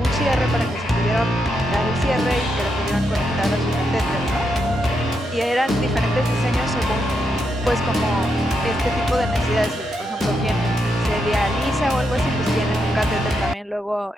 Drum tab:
CC |x---x-----------|x---------------|----------------|----------------|
RD |----------------|--x-x-x-x-x-x-x-|x-x-x-x-x-x-x-x-|x-x-x-x-x-x-x-x-|
SD |---o-----------o|--------o-------|--------o-------|--------o--o----|
BD |o-o---o-o-ooo-o-|o-----o-----o-o-|o-o-------o---o-|o-----o-----o-o-|

CC |----------------|----------------|
RD |x-x-x-x-x-x-x-x-|x-x-x-x-x-x-x-x-|
SD |--------o--o----|--------o-------|
BD |o-o-------o---o-|o-----o-----o-o-|